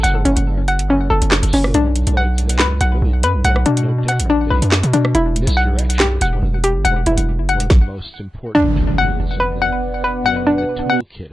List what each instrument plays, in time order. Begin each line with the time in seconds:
Already playing: synth pluck A4
0.03 808-style bass F#1, synth pluck F#5, closed hi-hat
0.25 808-style bass F#1, synth pluck C#4, closed hi-hat
0.37 808-style bass F#1, closed hi-hat
0.68 synth pluck F#5, closed hi-hat
0.79 808-style bass G1, closed hi-hat
0.90 synth pluck C#4
0.95 808-style bass F#1
1.10 808-style bass F#1, synth pluck A4
1.22 808-style bass F#1, closed hi-hat
1.31 snare, clap
1.43 808-style bass F#1, closed hi-hat
1.53 808-style bass F#1, synth pluck C#4, open hi-hat
1.64 cross-stick
1.74 808-style bass B1, synth pluck D4, closed hi-hat
1.96 closed hi-hat
2.07 808-style bass B1, closed hi-hat
2.17 synth pluck F#5
2.38 closed hi-hat
2.49 closed hi-hat
2.59 808-style bass C#2, synth pluck B4, snare, clap
2.81 808-style bass B1, synth pluck F#5, closed hi-hat
3.02 808-style bass B1
3.23 808-style bass F#2, synth pluck B4, closed hi-hat
3.34 808-style bass B1
3.44 808-style bass B1, synth pluck F#5, closed hi-hat
3.56 cross-stick
3.66 808-style bass B2, synth pluck D4, closed hi-hat
3.77 closed hi-hat
4.08 synth pluck F#5, closed hi-hat
4.20 808-style bass A1, closed hi-hat
4.30 synth pluck D4
4.50 808-style bass B1, synth pluck B4
4.62 808-style bass F#2, closed hi-hat
4.72 snare, clap
4.83 808-style bass B2, closed hi-hat
4.93 808-style bass B2, synth pluck D4, closed hi-hat
5.05 cross-stick
5.15 808-style bass E1, synth pluck E4, closed hi-hat
5.36 closed hi-hat
5.47 808-style bass B1, closed hi-hat
5.57 synth pluck F#5
5.79 closed hi-hat
5.90 closed hi-hat
6.00 synth pluck G4, snare, clap
6.21 808-style bass E1, synth pluck F#5, closed hi-hat
6.42 808-style bass E1
6.64 synth pluck G4, closed hi-hat
6.75 808-style bass G1
6.85 808-style bass E1, synth pluck F#5, closed hi-hat
7.06 808-style bass E1, synth pluck E4, closed hi-hat
7.18 808-style bass E1, closed hi-hat
7.39 808-style bass F#1
7.49 synth pluck F#5, closed hi-hat
7.54 808-style bass E1
7.60 closed hi-hat
7.70 kick, snare
8.55 analog synth pad B3 B4 D5 F#5, synth pluck D4, impact
8.98 synth pluck F#5
9.40 synth pluck B4
9.62 synth pluck F#5
10.04 synth pluck B4
10.26 synth pluck F#5
10.47 synth pluck D4
10.90 synth pluck F#5